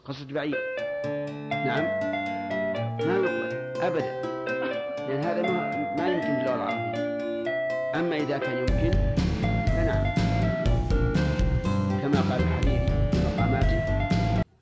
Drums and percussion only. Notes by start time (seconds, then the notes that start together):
8.68 kick, open hi-hat
8.93 kick
9.17 snare, open hi-hat
9.67 kick, open hi-hat
10.16 snare, open hi-hat
10.66 kick, open hi-hat
10.90 kick
11.14 snare, open hi-hat
11.39 kick
11.64 open hi-hat
12.13 snare, open hi-hat
12.62 kick, open hi-hat
12.88 kick
13.12 snare, open hi-hat
13.61 kick, open hi-hat
14.10 snare, open hi-hat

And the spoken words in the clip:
قصدت بعير. نعم. ما يقبل أبدا. لأن هذا ما, يمكن في اللغة العربية. أما إذا كان يمكن فنعم. كما قال الحريري في مقاماته